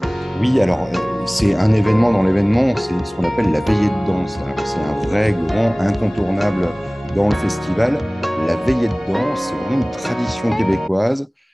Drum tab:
CC |x---------------|----------------|----------------|
SD |----r-------r---|----r-------r---|----r-------r---|
FT |o--o--oo---o-o-o|o--o---o---o-o-o|o--o---o---o-o-o|
BD |o-----o---------|o-----o-o-o-----|o-----o---------|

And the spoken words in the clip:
oui, alors euh, c'est un événement dans l'événement, c'est ce qu'on appelle la veillée de danse. Alors c'est un vrai grand incontournable dans le festival. La veillée de danse, c'est vraiment une tradition québécoise.